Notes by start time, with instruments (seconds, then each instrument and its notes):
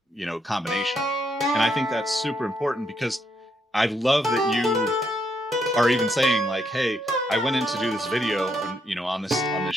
0.67 bouzouki B3
0.96 bouzouki C#4
1.41 bouzouki D4
1.63 bouzouki A3
4.24 bouzouki A4
4.36 bouzouki G4
4.52 bouzouki F#4
4.64 bouzouki A4
4.75 bouzouki B4
4.87 bouzouki A4
5.02 bouzouki A4
5.52 bouzouki B4
5.61 bouzouki B4
5.66 bouzouki B4
5.74 bouzouki B4
5.83 bouzouki B4
5.92 bouzouki B4
5.99 bouzouki B4
6.08 bouzouki B4
6.23 bouzouki C#5
7.08 bouzouki B4
7.31 bouzouki A4
7.61 bouzouki D4
7.68 bouzouki D4
7.76 bouzouki D4
7.84 bouzouki D4
7.91 bouzouki D4
7.99 bouzouki D4
8.06 bouzouki D4
8.15 bouzouki D4
8.23 bouzouki D4
8.30 bouzouki D4
8.38 bouzouki D4
8.47 bouzouki D4
8.54 bouzouki D4
8.62 bouzouki D4
9.31 steel-string acoustic guitar D3, bouzouki F#4